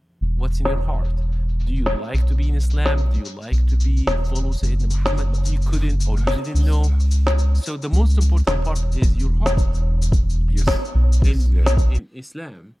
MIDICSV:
0, 0, Header, 1, 3, 480
1, 0, Start_track
1, 0, Tempo, 550459
1, 187, Time_signature, 4, 2, 24, 8
1, 10461, End_track
2, 0, Start_track
2, 0, Title_t, "Analog synth bass"
2, 0, Program_c, 0, 38
2, 183, Note_on_c, 0, 28, 89
2, 1702, Note_off_c, 0, 28, 0
2, 1863, Note_on_c, 0, 35, 79
2, 2780, Note_off_c, 0, 35, 0
2, 3064, Note_on_c, 0, 35, 86
2, 3500, Note_off_c, 0, 35, 0
2, 3546, Note_on_c, 0, 28, 83
2, 3981, Note_off_c, 0, 28, 0
2, 4025, Note_on_c, 0, 30, 96
2, 5543, Note_off_c, 0, 30, 0
2, 5707, Note_on_c, 0, 37, 84
2, 6622, Note_off_c, 0, 37, 0
2, 6908, Note_on_c, 0, 37, 90
2, 7342, Note_off_c, 0, 37, 0
2, 7384, Note_on_c, 0, 28, 88
2, 7821, Note_off_c, 0, 28, 0
2, 7866, Note_on_c, 0, 28, 93
2, 9383, Note_off_c, 0, 28, 0
2, 9545, Note_on_c, 0, 35, 83
2, 10461, Note_off_c, 0, 35, 0
2, 10461, End_track
3, 0, Start_track
3, 0, Title_t, "Drums"
3, 197, Note_on_c, 9, 69, 41
3, 284, Note_off_c, 9, 69, 0
3, 338, Note_on_c, 9, 69, 26
3, 425, Note_off_c, 9, 69, 0
3, 434, Note_on_c, 9, 69, 63
3, 521, Note_off_c, 9, 69, 0
3, 570, Note_on_c, 9, 38, 63
3, 578, Note_on_c, 9, 69, 26
3, 657, Note_off_c, 9, 38, 0
3, 665, Note_off_c, 9, 69, 0
3, 675, Note_on_c, 9, 69, 36
3, 762, Note_off_c, 9, 69, 0
3, 816, Note_on_c, 9, 69, 26
3, 903, Note_off_c, 9, 69, 0
3, 911, Note_on_c, 9, 69, 67
3, 998, Note_off_c, 9, 69, 0
3, 1054, Note_on_c, 9, 69, 30
3, 1141, Note_off_c, 9, 69, 0
3, 1152, Note_on_c, 9, 69, 42
3, 1240, Note_off_c, 9, 69, 0
3, 1295, Note_on_c, 9, 69, 27
3, 1382, Note_off_c, 9, 69, 0
3, 1393, Note_on_c, 9, 69, 68
3, 1481, Note_off_c, 9, 69, 0
3, 1533, Note_on_c, 9, 69, 28
3, 1621, Note_off_c, 9, 69, 0
3, 1624, Note_on_c, 9, 38, 67
3, 1632, Note_on_c, 9, 69, 38
3, 1711, Note_off_c, 9, 38, 0
3, 1719, Note_off_c, 9, 69, 0
3, 1776, Note_on_c, 9, 69, 27
3, 1864, Note_off_c, 9, 69, 0
3, 1873, Note_on_c, 9, 69, 68
3, 1960, Note_off_c, 9, 69, 0
3, 2016, Note_on_c, 9, 69, 27
3, 2103, Note_off_c, 9, 69, 0
3, 2115, Note_on_c, 9, 69, 43
3, 2202, Note_off_c, 9, 69, 0
3, 2260, Note_on_c, 9, 69, 28
3, 2347, Note_off_c, 9, 69, 0
3, 2357, Note_on_c, 9, 69, 70
3, 2444, Note_off_c, 9, 69, 0
3, 2491, Note_on_c, 9, 38, 64
3, 2499, Note_on_c, 9, 69, 29
3, 2578, Note_off_c, 9, 38, 0
3, 2586, Note_off_c, 9, 69, 0
3, 2597, Note_on_c, 9, 69, 42
3, 2684, Note_off_c, 9, 69, 0
3, 2739, Note_on_c, 9, 69, 28
3, 2826, Note_off_c, 9, 69, 0
3, 2835, Note_on_c, 9, 69, 72
3, 2923, Note_off_c, 9, 69, 0
3, 2980, Note_on_c, 9, 69, 30
3, 3067, Note_off_c, 9, 69, 0
3, 3079, Note_on_c, 9, 69, 42
3, 3166, Note_off_c, 9, 69, 0
3, 3218, Note_on_c, 9, 69, 29
3, 3305, Note_off_c, 9, 69, 0
3, 3316, Note_on_c, 9, 69, 77
3, 3403, Note_off_c, 9, 69, 0
3, 3462, Note_on_c, 9, 69, 30
3, 3549, Note_off_c, 9, 69, 0
3, 3552, Note_on_c, 9, 38, 72
3, 3560, Note_on_c, 9, 69, 40
3, 3639, Note_off_c, 9, 38, 0
3, 3647, Note_off_c, 9, 69, 0
3, 3701, Note_on_c, 9, 69, 27
3, 3789, Note_off_c, 9, 69, 0
3, 3798, Note_on_c, 9, 69, 69
3, 3885, Note_off_c, 9, 69, 0
3, 3942, Note_on_c, 9, 69, 28
3, 4029, Note_off_c, 9, 69, 0
3, 4040, Note_on_c, 9, 69, 45
3, 4128, Note_off_c, 9, 69, 0
3, 4182, Note_on_c, 9, 69, 30
3, 4270, Note_off_c, 9, 69, 0
3, 4278, Note_on_c, 9, 69, 70
3, 4365, Note_off_c, 9, 69, 0
3, 4410, Note_on_c, 9, 38, 63
3, 4418, Note_on_c, 9, 69, 31
3, 4497, Note_off_c, 9, 38, 0
3, 4505, Note_off_c, 9, 69, 0
3, 4514, Note_on_c, 9, 69, 44
3, 4601, Note_off_c, 9, 69, 0
3, 4657, Note_on_c, 9, 69, 28
3, 4745, Note_off_c, 9, 69, 0
3, 4756, Note_on_c, 9, 69, 73
3, 4844, Note_off_c, 9, 69, 0
3, 4899, Note_on_c, 9, 69, 32
3, 4987, Note_off_c, 9, 69, 0
3, 4996, Note_on_c, 9, 69, 42
3, 5083, Note_off_c, 9, 69, 0
3, 5138, Note_on_c, 9, 69, 29
3, 5225, Note_off_c, 9, 69, 0
3, 5236, Note_on_c, 9, 69, 79
3, 5323, Note_off_c, 9, 69, 0
3, 5380, Note_on_c, 9, 69, 31
3, 5467, Note_off_c, 9, 69, 0
3, 5470, Note_on_c, 9, 38, 71
3, 5478, Note_on_c, 9, 69, 39
3, 5557, Note_off_c, 9, 38, 0
3, 5565, Note_off_c, 9, 69, 0
3, 5620, Note_on_c, 9, 69, 30
3, 5707, Note_off_c, 9, 69, 0
3, 5718, Note_on_c, 9, 69, 68
3, 5806, Note_off_c, 9, 69, 0
3, 5862, Note_on_c, 9, 69, 29
3, 5949, Note_off_c, 9, 69, 0
3, 5961, Note_on_c, 9, 69, 45
3, 6048, Note_off_c, 9, 69, 0
3, 6104, Note_on_c, 9, 69, 30
3, 6191, Note_off_c, 9, 69, 0
3, 6202, Note_on_c, 9, 69, 69
3, 6289, Note_off_c, 9, 69, 0
3, 6337, Note_on_c, 9, 38, 62
3, 6345, Note_on_c, 9, 69, 30
3, 6424, Note_off_c, 9, 38, 0
3, 6432, Note_off_c, 9, 69, 0
3, 6440, Note_on_c, 9, 69, 41
3, 6527, Note_off_c, 9, 69, 0
3, 6583, Note_on_c, 9, 69, 28
3, 6670, Note_off_c, 9, 69, 0
3, 6678, Note_on_c, 9, 69, 73
3, 6765, Note_off_c, 9, 69, 0
3, 6820, Note_on_c, 9, 69, 32
3, 6907, Note_off_c, 9, 69, 0
3, 6919, Note_on_c, 9, 69, 42
3, 7007, Note_off_c, 9, 69, 0
3, 7060, Note_on_c, 9, 69, 30
3, 7148, Note_off_c, 9, 69, 0
3, 7159, Note_on_c, 9, 69, 76
3, 7246, Note_off_c, 9, 69, 0
3, 7300, Note_on_c, 9, 69, 31
3, 7387, Note_off_c, 9, 69, 0
3, 7389, Note_on_c, 9, 38, 68
3, 7397, Note_on_c, 9, 69, 40
3, 7476, Note_off_c, 9, 38, 0
3, 7484, Note_off_c, 9, 69, 0
3, 7540, Note_on_c, 9, 69, 29
3, 7627, Note_off_c, 9, 69, 0
3, 7636, Note_on_c, 9, 69, 70
3, 7723, Note_off_c, 9, 69, 0
3, 7778, Note_on_c, 9, 69, 31
3, 7865, Note_off_c, 9, 69, 0
3, 7867, Note_on_c, 9, 36, 103
3, 7876, Note_on_c, 9, 69, 54
3, 7954, Note_off_c, 9, 36, 0
3, 7963, Note_off_c, 9, 69, 0
3, 8018, Note_on_c, 9, 69, 32
3, 8105, Note_off_c, 9, 69, 0
3, 8249, Note_on_c, 9, 38, 68
3, 8257, Note_on_c, 9, 69, 58
3, 8336, Note_off_c, 9, 38, 0
3, 8344, Note_off_c, 9, 69, 0
3, 8347, Note_on_c, 9, 36, 99
3, 8356, Note_on_c, 9, 69, 52
3, 8434, Note_off_c, 9, 36, 0
3, 8444, Note_off_c, 9, 69, 0
3, 8498, Note_on_c, 9, 69, 30
3, 8585, Note_off_c, 9, 69, 0
3, 8738, Note_on_c, 9, 69, 64
3, 8825, Note_off_c, 9, 69, 0
3, 8826, Note_on_c, 9, 36, 104
3, 8836, Note_on_c, 9, 69, 54
3, 8913, Note_off_c, 9, 36, 0
3, 8923, Note_off_c, 9, 69, 0
3, 8979, Note_on_c, 9, 69, 30
3, 9067, Note_off_c, 9, 69, 0
3, 9220, Note_on_c, 9, 69, 58
3, 9305, Note_on_c, 9, 36, 98
3, 9307, Note_off_c, 9, 69, 0
3, 9310, Note_on_c, 9, 38, 75
3, 9318, Note_on_c, 9, 69, 52
3, 9393, Note_off_c, 9, 36, 0
3, 9397, Note_off_c, 9, 38, 0
3, 9405, Note_off_c, 9, 69, 0
3, 9460, Note_on_c, 9, 69, 30
3, 9547, Note_off_c, 9, 69, 0
3, 9701, Note_on_c, 9, 69, 54
3, 9785, Note_on_c, 9, 36, 107
3, 9788, Note_off_c, 9, 69, 0
3, 9800, Note_on_c, 9, 69, 57
3, 9872, Note_off_c, 9, 36, 0
3, 9887, Note_off_c, 9, 69, 0
3, 9940, Note_on_c, 9, 69, 33
3, 10027, Note_off_c, 9, 69, 0
3, 10171, Note_on_c, 9, 38, 68
3, 10179, Note_on_c, 9, 69, 61
3, 10258, Note_off_c, 9, 38, 0
3, 10264, Note_on_c, 9, 36, 103
3, 10266, Note_off_c, 9, 69, 0
3, 10277, Note_on_c, 9, 69, 52
3, 10351, Note_off_c, 9, 36, 0
3, 10364, Note_off_c, 9, 69, 0
3, 10418, Note_on_c, 9, 69, 30
3, 10461, Note_off_c, 9, 69, 0
3, 10461, End_track
0, 0, End_of_file